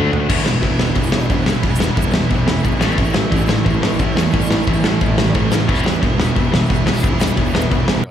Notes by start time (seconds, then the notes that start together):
Already playing: D3 A3 D4 F#4
0.12 D2, floor tom
0.29 E1 E2 B2 E3 G3 B3 E4, kick, crash
0.45 E1 E2 B2, snare
0.63 E1 E2 B2 E3 G3 B3 E4, kick, crash
0.79 E1 E2 B2 E3 G3 B3 E4, snare
0.95 E1 E2 B2 E3 G3 B3 E4, kick, crash
1.12 E1 E2 B2, snare
1.30 E1 E2 B2 E3 G3 B3 E4, kick, crash
1.46 B1 E2 B2 E3 G3 B3 E4, snare
1.62 E1 E2 B2 E3 G3 B3 E4, kick, crash
1.79 E2 B2, snare
1.95 E1 E2 B2 E3 G3 B3 E4, kick, crash
2.12 E2 B2 E3 G3 B3 E4, snare
2.29 E1 E2 B2 E3 G3 B3 E4, kick, crash
2.46 E1 E2 B2, snare
2.63 B1 E2 B2 E3 G3 B3 E4, kick, crash
2.79 A1 A2 E3 A3 C#4 E4, snare
2.97 A1 A2 E3 A3 C#4 E4, kick, crash
3.13 A1 A2 E3, snare
3.31 A1 A2 E3 A3 C#4 E4, kick, crash
3.47 A1 A2 E3 A3 C#4 E4, snare
3.65 A1 A2 E3 A3 C#4 E4, kick, crash
3.82 A1 A2 E3, snare
3.99 A1 A2 E3 A3 C#4 E4, kick, crash
4.15 E2 A2 E3 A3 C#4 E4, snare
4.33 A1 A2 E3 A3 C#4 E4, kick, crash
4.51 A2 E3, snare
4.67 A1 A2 E3 A3 C#4 E4, kick, crash
4.83 A2 E3 A3 C#4 E4, snare
5.00 A1 A2 E3 A3 C#4 E4, kick, crash
5.18 A1 A2 E3, snare
5.34 A1 A2 E3 A3 C#4 E4, kick, crash
5.51 A1 A2 E3 A3 C#4 E4, snare
5.67 E1 E2 B2 E3 G3 B3 E4, kick, crash
5.85 E1 E2 B2, snare
6.02 E1 E2 B2 E3 G3 B3 E4, kick, crash
6.18 E1 E2 B2 E3 G3 B3 E4, snare
6.35 E1 E2 B2 E3 G3 B3 E4, kick, crash
6.52 E1 E2 B2, snare
6.69 E1 E2 B2 E3 G3 B3 E4, kick, crash
6.86 B1 E2 B2 E3 G3 B3 E4, snare
7.02 E1 E2 B2 E3 G3 B3 E4, kick, crash
7.20 E2 B2, snare
7.35 E1 E2 B2 E3 G3 B3 E4, kick, crash
7.53 E2 B2 E3 G3 B3 E4, snare
7.70 E1 E2 B2 E3 G3 B3 E4, kick, crash
7.88 E1 E2 B2, snare